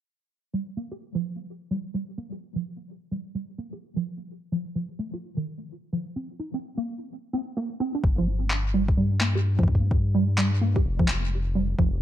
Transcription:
0.54 G3
0.77 A#3
0.92 G4
1.15 F3
1.38 G3
1.71 G3
1.94 G3
2.18 A#3
2.32 G4
2.56 F3
2.79 G3
3.11 G3
3.35 G3
3.58 A#3
3.73 G4
3.96 F3
4.20 G3
4.52 F3
4.75 F3
4.99 A3
5.13 F4
5.37 D#3
5.60 F3
5.93 F3
6.16 C4
6.39 D#4
6.54 C4
6.77 A#3
7.01 C4
7.33 C4
7.57 A#3
7.80 C4
7.95 D4
8.04 G1, kick
8.18 F3
8.27 G4
8.42 G3
8.51 clap
8.74 G3
8.88 kick
8.97 G2 G3
9.21 A#3, clap
9.35 G4
9.59 F3, kick
9.63 kick
9.68 G4, kick
9.75 kick
9.82 G3
9.91 kick
10.14 G3
10.38 G3, clap
10.61 A#3
10.76 G4, kick
10.85 F1
10.99 F3, kick
11.08 G4, clap
11.23 G3
11.55 G3
11.79 F1 F3, kick

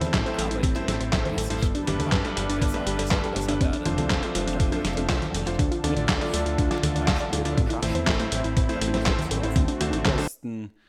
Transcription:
Already playing: A2 A3 C4 E4 A4 C5
0.01 E2 C5, closed hi-hat, high conga
0.13 A1 E5, kick, snare, clap, closed hi-hat
0.26 A2 A3 C4 E4 C5, closed hi-hat
0.38 A1 A4, closed hi-hat
0.50 A1 E4, closed hi-hat
0.63 A1 C4, kick, closed hi-hat
0.75 A2 A3 C4 E4 C5, closed hi-hat
0.88 A1 A4, snare, closed hi-hat
1.00 A1 C5, closed hi-hat
1.13 A1 A2 A3 C4 E4 C5 E5, kick, snare, clap, closed hi-hat
1.25 C5, closed hi-hat, high conga
1.37 A1 A4, closed hi-hat
1.50 A1 G2 A3 C4 E4 C5, closed hi-hat
1.62 G1 G3 B3 D4 B4, kick, closed hi-hat
1.75 D4, closed hi-hat
1.87 G1 G2 A3 D4 G4 B4, closed hi-hat, high conga
2.00 D2 A4, closed hi-hat, high conga
2.12 G1 B4, kick, snare, clap, closed hi-hat
2.24 G2 A3 D4 G4 A4 B4, closed hi-hat
2.37 G1 G4, closed hi-hat
2.49 G1 D4, closed hi-hat
2.62 G1 B3, kick, closed hi-hat
2.74 G2 A3 D4 G4 B4, closed hi-hat
2.86 G1 G4, closed hi-hat
2.99 G1 A4, closed hi-hat
3.11 G1 G2 A3 D4 G4 B4, kick, snare, clap, closed hi-hat
3.24 A4, closed hi-hat
3.36 G1 G4, closed hi-hat
3.48 G1 A3 D4 G4 B4, closed hi-hat
3.60 F1 F3 C4, kick, closed hi-hat
3.73 D4, closed hi-hat
3.85 F1 A3 D4 F4 C5, closed hi-hat, high conga
3.98 C2 A4, closed hi-hat, high conga
4.10 F1 C5, kick, snare, clap, closed hi-hat
4.23 A3 D4 F4 A4 C5, closed hi-hat
4.35 F1 F4, closed hi-hat
4.47 F1 D4, closed hi-hat
4.60 F1 C4, kick, closed hi-hat
4.72 A3 D4 F4 C5, closed hi-hat
4.85 F1 D4, snare, closed hi-hat
4.97 F1 A4, closed hi-hat
5.09 C2 A3 D4 F4 C5, kick, snare, clap, closed hi-hat
5.22 F4, closed hi-hat, high conga
5.34 F1 D5, closed hi-hat
5.46 F1 D3 A3 D4 F4 C5, closed hi-hat
5.59 D2 D3 D4 F4 A4, kick, closed hi-hat
5.71 F4, closed hi-hat
5.84 D2 D3 A3 D4 F4 A4 D5, closed hi-hat, high conga
5.96 A1 D5, closed hi-hat
6.08 D2 F5, kick, snare, clap, closed hi-hat
6.21 D3 A3 D4 F4 D5, closed hi-hat
6.33 D2 A4, closed hi-hat
6.46 D2 F4, closed hi-hat
6.58 D2 D4, kick, closed hi-hat
6.71 D3 A3 D4 F4 D5, snare, closed hi-hat
6.83 D2 A4, closed hi-hat, high conga
6.95 D2 D5, closed hi-hat
7.08 D2 D3 A3 D4 F4 D5 F5, kick, snare, clap, closed hi-hat
7.20 D5, closed hi-hat
7.33 D2 A4, closed hi-hat
7.45 D2 A2 A3 D4 F4 D5, closed hi-hat
7.58 A1 A3 C4 E4, kick, closed hi-hat
7.70 E4, closed hi-hat
7.82 A1 A2 A3 C4 E4 A4 C5, closed hi-hat, high conga
7.95 E2 C5, closed hi-hat
8.07 A1 E5, kick, snare, clap, closed hi-hat
8.19 A2 A3 C4 E4 C5, closed hi-hat
8.32 A1 A4, closed hi-hat
8.44 A1 E4, closed hi-hat
8.57 A1 C4, kick, closed hi-hat
8.69 A2 A3 C4 E4 C5, closed hi-hat
8.81 A1 A4, closed hi-hat
8.94 A1 C5, snare, closed hi-hat
9.06 A1 A2 A3 C4 E4 C5 E5, kick, snare, clap, closed hi-hat
9.19 C5, closed hi-hat, high conga
9.31 A1 A4, closed hi-hat
9.43 A1 D3 A3 C4 E4 C5, closed hi-hat
9.56 D2 D3 C4 F#4, kick, closed hi-hat
9.68 D4, closed hi-hat
9.80 D2 D3 A3 D4 F#4 C5, closed hi-hat, high conga
9.93 A1 A4, closed hi-hat
10.05 D2 C5, kick, snare, clap, closed hi-hat
10.18 D3 A3 D4 F#4 A4 C5, closed hi-hat

